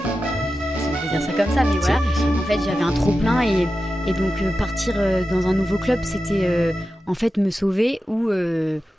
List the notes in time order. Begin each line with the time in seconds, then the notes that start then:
0.04 A1 C#4 E4 A4 C#5, bombo rim, high conga, short guiro
0.22 E5, bombo rim, short guiro
0.40 D2, long guiro
0.58 E5
0.75 D4 F#4 A4, high conga, short guiro
0.93 F#5, short guiro
1.10 A1 D4 F#4 A4, long guiro
1.28 D4 F#4 B4 E5
1.45 D2 D4 F#4 A4 C#5, high conga, short guiro
1.63 D5, short guiro
1.81 D2, long guiro
2.16 D4 F#4 A4, high conga, short guiro
2.34 high conga, short guiro
2.51 A1 D4 F#4 G#4, long guiro
2.69 D4 F#4 G#4, low conga
2.87 B1 D4 F#4 A4, short guiro
3.05 low conga, short guiro
3.21 A1 C#4 E4 E5, low conga, long guiro
3.25 A4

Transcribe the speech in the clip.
je sais pas si on peut dire ça comme ça, mais voilà. En fait, j'avais un trop plein et, et donc partir dans un nouveau club, c'était en fait me sauver ou